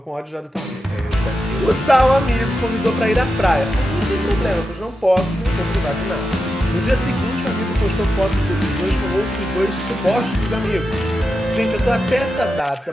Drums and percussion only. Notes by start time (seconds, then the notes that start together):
0.55 snare
0.85 mid tom
0.99 floor tom
1.13 kick, open hi-hat
1.42 open hi-hat
1.57 snare
1.71 snare, open hi-hat
1.99 kick, open hi-hat
2.28 kick, open hi-hat
2.57 open hi-hat
2.85 snare, open hi-hat
3.01 snare
3.15 kick, crash
3.45 kick
3.73 kick, open hi-hat
4.02 snare, open hi-hat
4.31 kick, open hi-hat
4.60 open hi-hat
4.88 open hi-hat
5.17 snare, open hi-hat
5.46 kick, open hi-hat
5.75 kick, open hi-hat
6.04 open hi-hat
6.33 snare, open hi-hat
6.61 kick, open hi-hat
6.90 kick, open hi-hat
7.19 open hi-hat
7.47 snare, open hi-hat
7.76 kick, open hi-hat
8.04 kick, open hi-hat
8.33 kick, open hi-hat
8.62 snare, open hi-hat
8.91 kick, open hi-hat
9.20 open hi-hat
9.48 open hi-hat
9.78 snare
10.06 snare
10.21 snare
10.35 kick, crash
10.64 ride
10.92 snare, ride
11.21 kick, ride
11.50 ride
11.79 kick, ride
12.08 snare, ride
12.37 ride